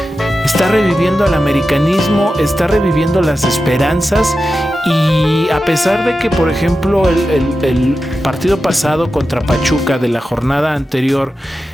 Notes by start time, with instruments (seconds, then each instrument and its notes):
Already playing: tine electric piano C#4 G4 C#5
0.02 muted fingered electric bass stroke
0.17 fingered electric bass A1, harmonica A4 C#5 E5, closed hi-hat
0.53 clean electric guitar A3 C#4 G4 C5, tine electric piano C#4 G4 C5, snare, closed hi-hat
0.89 fingered electric bass C2, harmonica C#5, closed hi-hat
1.26 fingered electric bass D2, tine electric piano E4 F4 C5, harmonica D5, kick, closed hi-hat
1.62 closed hi-hat
1.98 fingered electric bass A1, clean electric guitar D3 C4 F4 A4, tine electric piano E4 F4 C5, snare, closed hi-hat
2.35 fingered electric bass D2, closed hi-hat
2.71 tine electric piano E4 F4 C5, kick, closed hi-hat
2.91 muted fingered electric bass stroke
3.07 fingered electric bass D2, closed hi-hat
3.42 clean electric guitar D3 C4 F4 A4, tine electric piano E4 F4 C5, snare, closed hi-hat
3.79 fingered electric bass D2, closed hi-hat
4.15 fingered electric bass D2, tine electric piano E4 F4 C5, harmonica C6, kick, closed hi-hat, crash
4.37 harmonica A5
4.53 harmonica G5
4.73 harmonica F5
4.90 harmonica D5
5.10 harmonica C5
5.26 harmonica A4
5.62 harmonica F4
6.31 fingered electric bass D#2, clean electric guitar D#3 A#3 C#4 G4, tine electric piano F4 G4 C#5, kick, snare, closed hi-hat
6.68 fingered electric bass D#2, kick, closed hi-hat
6.98 clean electric guitar D3
7.02 fingered electric bass D2, clean electric guitar A3, tine electric piano E4 F4 C5, kick, crash
7.12 clean electric guitar C4
7.40 kick, crash
7.60 crash
7.76 kick, crash
7.96 crash
8.13 kick, crash
8.33 crash
8.49 kick, crash
8.70 snare
8.85 high tom
9.05 mid tom
9.21 mid tom
9.41 clean electric guitar D3, floor tom
9.48 fingered electric bass D2, clean electric guitar A3, tine electric piano E4 F4, kick, snare, crash
9.53 tine electric piano C5
9.58 clean electric guitar C4
9.64 clean electric guitar F4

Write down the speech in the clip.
está reviviendo al americanismo, está reviviendo las esperanzas y a pesar de que, por ejemplo, el, el partido pasado contra Pachuca de la jornada anterior